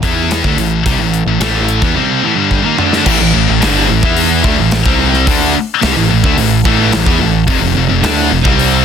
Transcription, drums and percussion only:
0, 0, Header, 1, 2, 480
1, 0, Start_track
1, 0, Key_signature, 0, "minor"
1, 0, Tempo, 552486
1, 752, Time_signature, 4, 2, 24, 8
1, 7685, End_track
2, 0, Start_track
2, 0, Title_t, "Drums"
2, 24, Note_on_c, 9, 42, 68
2, 25, Note_on_c, 9, 36, 102
2, 111, Note_off_c, 9, 42, 0
2, 112, Note_off_c, 9, 36, 0
2, 269, Note_on_c, 9, 42, 80
2, 277, Note_on_c, 9, 38, 103
2, 356, Note_off_c, 9, 42, 0
2, 364, Note_off_c, 9, 38, 0
2, 385, Note_on_c, 9, 36, 100
2, 472, Note_off_c, 9, 36, 0
2, 504, Note_on_c, 9, 42, 67
2, 591, Note_off_c, 9, 42, 0
2, 745, Note_on_c, 9, 36, 106
2, 747, Note_on_c, 9, 42, 88
2, 832, Note_off_c, 9, 36, 0
2, 834, Note_off_c, 9, 42, 0
2, 987, Note_on_c, 9, 42, 60
2, 1074, Note_off_c, 9, 42, 0
2, 1223, Note_on_c, 9, 42, 80
2, 1231, Note_on_c, 9, 38, 105
2, 1310, Note_off_c, 9, 42, 0
2, 1318, Note_off_c, 9, 38, 0
2, 1463, Note_on_c, 9, 42, 67
2, 1550, Note_off_c, 9, 42, 0
2, 1581, Note_on_c, 9, 36, 97
2, 1668, Note_off_c, 9, 36, 0
2, 2180, Note_on_c, 9, 36, 58
2, 2267, Note_off_c, 9, 36, 0
2, 2420, Note_on_c, 9, 45, 83
2, 2506, Note_off_c, 9, 45, 0
2, 2545, Note_on_c, 9, 38, 71
2, 2632, Note_off_c, 9, 38, 0
2, 2657, Note_on_c, 9, 49, 126
2, 2659, Note_on_c, 9, 36, 104
2, 2744, Note_off_c, 9, 49, 0
2, 2746, Note_off_c, 9, 36, 0
2, 3144, Note_on_c, 9, 46, 57
2, 3152, Note_on_c, 9, 38, 104
2, 3231, Note_off_c, 9, 46, 0
2, 3239, Note_off_c, 9, 38, 0
2, 3501, Note_on_c, 9, 36, 115
2, 3587, Note_off_c, 9, 36, 0
2, 3618, Note_on_c, 9, 46, 64
2, 3705, Note_off_c, 9, 46, 0
2, 3859, Note_on_c, 9, 36, 107
2, 3946, Note_off_c, 9, 36, 0
2, 4094, Note_on_c, 9, 46, 65
2, 4102, Note_on_c, 9, 38, 118
2, 4181, Note_off_c, 9, 46, 0
2, 4189, Note_off_c, 9, 38, 0
2, 4219, Note_on_c, 9, 36, 115
2, 4306, Note_off_c, 9, 36, 0
2, 4463, Note_on_c, 9, 38, 33
2, 4550, Note_off_c, 9, 38, 0
2, 4580, Note_on_c, 9, 36, 112
2, 4580, Note_on_c, 9, 46, 67
2, 4666, Note_off_c, 9, 46, 0
2, 4667, Note_off_c, 9, 36, 0
2, 5059, Note_on_c, 9, 46, 62
2, 5067, Note_on_c, 9, 38, 108
2, 5146, Note_off_c, 9, 46, 0
2, 5154, Note_off_c, 9, 38, 0
2, 5420, Note_on_c, 9, 36, 115
2, 5507, Note_off_c, 9, 36, 0
2, 5540, Note_on_c, 9, 46, 62
2, 5627, Note_off_c, 9, 46, 0
2, 5780, Note_on_c, 9, 36, 114
2, 5867, Note_off_c, 9, 36, 0
2, 6016, Note_on_c, 9, 46, 59
2, 6024, Note_on_c, 9, 38, 112
2, 6103, Note_off_c, 9, 46, 0
2, 6110, Note_off_c, 9, 38, 0
2, 6138, Note_on_c, 9, 36, 113
2, 6225, Note_off_c, 9, 36, 0
2, 6496, Note_on_c, 9, 46, 62
2, 6498, Note_on_c, 9, 36, 112
2, 6583, Note_off_c, 9, 46, 0
2, 6585, Note_off_c, 9, 36, 0
2, 6982, Note_on_c, 9, 46, 62
2, 6990, Note_on_c, 9, 38, 115
2, 7069, Note_off_c, 9, 46, 0
2, 7077, Note_off_c, 9, 38, 0
2, 7342, Note_on_c, 9, 36, 118
2, 7429, Note_off_c, 9, 36, 0
2, 7465, Note_on_c, 9, 46, 59
2, 7552, Note_off_c, 9, 46, 0
2, 7685, End_track
0, 0, End_of_file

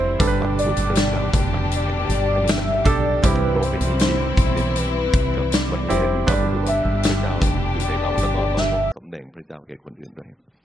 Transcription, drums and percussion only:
0, 0, Header, 1, 2, 480
1, 0, Start_track
1, 0, Tempo, 759494
1, 129, Time_signature, 4, 2, 24, 8
1, 5637, End_track
2, 0, Start_track
2, 0, Title_t, "Drums"
2, 126, Note_on_c, 9, 36, 104
2, 127, Note_on_c, 9, 42, 92
2, 189, Note_off_c, 9, 36, 0
2, 190, Note_off_c, 9, 42, 0
2, 370, Note_on_c, 9, 42, 56
2, 434, Note_off_c, 9, 42, 0
2, 484, Note_on_c, 9, 42, 59
2, 547, Note_off_c, 9, 42, 0
2, 603, Note_on_c, 9, 42, 92
2, 615, Note_on_c, 9, 38, 104
2, 666, Note_off_c, 9, 42, 0
2, 678, Note_off_c, 9, 38, 0
2, 844, Note_on_c, 9, 36, 75
2, 846, Note_on_c, 9, 42, 69
2, 907, Note_off_c, 9, 36, 0
2, 909, Note_off_c, 9, 42, 0
2, 1084, Note_on_c, 9, 42, 71
2, 1147, Note_off_c, 9, 42, 0
2, 1324, Note_on_c, 9, 42, 65
2, 1388, Note_off_c, 9, 42, 0
2, 1563, Note_on_c, 9, 42, 98
2, 1576, Note_on_c, 9, 38, 112
2, 1626, Note_off_c, 9, 42, 0
2, 1639, Note_off_c, 9, 38, 0
2, 1804, Note_on_c, 9, 36, 77
2, 1805, Note_on_c, 9, 42, 66
2, 1868, Note_off_c, 9, 36, 0
2, 1868, Note_off_c, 9, 42, 0
2, 2046, Note_on_c, 9, 36, 99
2, 2047, Note_on_c, 9, 42, 85
2, 2109, Note_off_c, 9, 36, 0
2, 2110, Note_off_c, 9, 42, 0
2, 2291, Note_on_c, 9, 42, 55
2, 2354, Note_off_c, 9, 42, 0
2, 2406, Note_on_c, 9, 42, 56
2, 2469, Note_off_c, 9, 42, 0
2, 2525, Note_on_c, 9, 42, 96
2, 2536, Note_on_c, 9, 38, 112
2, 2588, Note_off_c, 9, 42, 0
2, 2600, Note_off_c, 9, 38, 0
2, 2764, Note_on_c, 9, 36, 76
2, 2768, Note_on_c, 9, 42, 73
2, 2828, Note_off_c, 9, 36, 0
2, 2831, Note_off_c, 9, 42, 0
2, 2889, Note_on_c, 9, 42, 47
2, 2952, Note_off_c, 9, 42, 0
2, 3006, Note_on_c, 9, 42, 68
2, 3069, Note_off_c, 9, 42, 0
2, 3246, Note_on_c, 9, 36, 81
2, 3246, Note_on_c, 9, 42, 65
2, 3309, Note_off_c, 9, 36, 0
2, 3310, Note_off_c, 9, 42, 0
2, 3488, Note_on_c, 9, 42, 94
2, 3501, Note_on_c, 9, 38, 105
2, 3552, Note_off_c, 9, 42, 0
2, 3564, Note_off_c, 9, 38, 0
2, 3729, Note_on_c, 9, 42, 62
2, 3793, Note_off_c, 9, 42, 0
2, 3969, Note_on_c, 9, 36, 96
2, 3969, Note_on_c, 9, 42, 92
2, 4032, Note_off_c, 9, 36, 0
2, 4033, Note_off_c, 9, 42, 0
2, 4211, Note_on_c, 9, 42, 54
2, 4274, Note_off_c, 9, 42, 0
2, 4445, Note_on_c, 9, 42, 93
2, 4457, Note_on_c, 9, 38, 108
2, 4508, Note_off_c, 9, 42, 0
2, 4520, Note_off_c, 9, 38, 0
2, 4687, Note_on_c, 9, 36, 72
2, 4692, Note_on_c, 9, 42, 75
2, 4751, Note_off_c, 9, 36, 0
2, 4755, Note_off_c, 9, 42, 0
2, 4928, Note_on_c, 9, 42, 68
2, 4991, Note_off_c, 9, 42, 0
2, 5168, Note_on_c, 9, 42, 57
2, 5231, Note_off_c, 9, 42, 0
2, 5417, Note_on_c, 9, 38, 55
2, 5480, Note_off_c, 9, 38, 0
2, 5637, End_track
0, 0, End_of_file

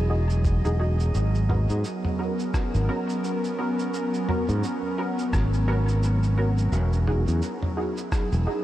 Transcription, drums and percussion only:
0, 0, Header, 1, 2, 480
1, 0, Start_track
1, 0, Key_signature, 5, "minor"
1, 0, Tempo, 697674
1, 788, Time_signature, 4, 2, 24, 8
1, 5944, End_track
2, 0, Start_track
2, 0, Title_t, "Drums"
2, 208, Note_on_c, 9, 69, 42
2, 277, Note_off_c, 9, 69, 0
2, 307, Note_on_c, 9, 36, 100
2, 307, Note_on_c, 9, 69, 51
2, 376, Note_off_c, 9, 36, 0
2, 376, Note_off_c, 9, 69, 0
2, 447, Note_on_c, 9, 69, 29
2, 516, Note_off_c, 9, 69, 0
2, 688, Note_on_c, 9, 69, 41
2, 757, Note_off_c, 9, 69, 0
2, 788, Note_on_c, 9, 69, 56
2, 857, Note_off_c, 9, 69, 0
2, 929, Note_on_c, 9, 69, 30
2, 997, Note_off_c, 9, 69, 0
2, 1029, Note_on_c, 9, 45, 64
2, 1098, Note_off_c, 9, 45, 0
2, 1168, Note_on_c, 9, 69, 43
2, 1237, Note_off_c, 9, 69, 0
2, 1269, Note_on_c, 9, 69, 53
2, 1338, Note_off_c, 9, 69, 0
2, 1408, Note_on_c, 9, 45, 59
2, 1477, Note_off_c, 9, 45, 0
2, 1648, Note_on_c, 9, 69, 41
2, 1717, Note_off_c, 9, 69, 0
2, 1747, Note_on_c, 9, 36, 107
2, 1749, Note_on_c, 9, 37, 91
2, 1749, Note_on_c, 9, 69, 54
2, 1815, Note_off_c, 9, 36, 0
2, 1818, Note_off_c, 9, 37, 0
2, 1818, Note_off_c, 9, 69, 0
2, 1889, Note_on_c, 9, 69, 31
2, 1958, Note_off_c, 9, 69, 0
2, 2129, Note_on_c, 9, 69, 43
2, 2198, Note_off_c, 9, 69, 0
2, 2230, Note_on_c, 9, 69, 54
2, 2299, Note_off_c, 9, 69, 0
2, 2369, Note_on_c, 9, 69, 31
2, 2438, Note_off_c, 9, 69, 0
2, 2609, Note_on_c, 9, 69, 43
2, 2677, Note_off_c, 9, 69, 0
2, 2710, Note_on_c, 9, 69, 55
2, 2778, Note_off_c, 9, 69, 0
2, 2849, Note_on_c, 9, 69, 31
2, 2918, Note_off_c, 9, 69, 0
2, 2949, Note_on_c, 9, 45, 64
2, 3018, Note_off_c, 9, 45, 0
2, 3089, Note_on_c, 9, 69, 42
2, 3158, Note_off_c, 9, 69, 0
2, 3189, Note_on_c, 9, 69, 54
2, 3258, Note_off_c, 9, 69, 0
2, 3568, Note_on_c, 9, 69, 43
2, 3637, Note_off_c, 9, 69, 0
2, 3666, Note_on_c, 9, 36, 106
2, 3669, Note_on_c, 9, 37, 94
2, 3669, Note_on_c, 9, 69, 57
2, 3735, Note_off_c, 9, 36, 0
2, 3738, Note_off_c, 9, 37, 0
2, 3738, Note_off_c, 9, 69, 0
2, 3809, Note_on_c, 9, 69, 31
2, 3878, Note_off_c, 9, 69, 0
2, 4048, Note_on_c, 9, 69, 44
2, 4117, Note_off_c, 9, 69, 0
2, 4149, Note_on_c, 9, 69, 54
2, 4218, Note_off_c, 9, 69, 0
2, 4288, Note_on_c, 9, 69, 31
2, 4356, Note_off_c, 9, 69, 0
2, 4528, Note_on_c, 9, 69, 42
2, 4596, Note_off_c, 9, 69, 0
2, 4628, Note_on_c, 9, 69, 54
2, 4696, Note_off_c, 9, 69, 0
2, 4767, Note_on_c, 9, 69, 29
2, 4836, Note_off_c, 9, 69, 0
2, 4867, Note_on_c, 9, 45, 59
2, 4936, Note_off_c, 9, 45, 0
2, 5007, Note_on_c, 9, 69, 42
2, 5076, Note_off_c, 9, 69, 0
2, 5107, Note_on_c, 9, 69, 53
2, 5176, Note_off_c, 9, 69, 0
2, 5246, Note_on_c, 9, 45, 59
2, 5315, Note_off_c, 9, 45, 0
2, 5487, Note_on_c, 9, 69, 43
2, 5555, Note_off_c, 9, 69, 0
2, 5586, Note_on_c, 9, 36, 114
2, 5588, Note_on_c, 9, 37, 99
2, 5588, Note_on_c, 9, 69, 55
2, 5655, Note_off_c, 9, 36, 0
2, 5657, Note_off_c, 9, 37, 0
2, 5657, Note_off_c, 9, 69, 0
2, 5728, Note_on_c, 9, 69, 31
2, 5797, Note_off_c, 9, 69, 0
2, 5944, End_track
0, 0, End_of_file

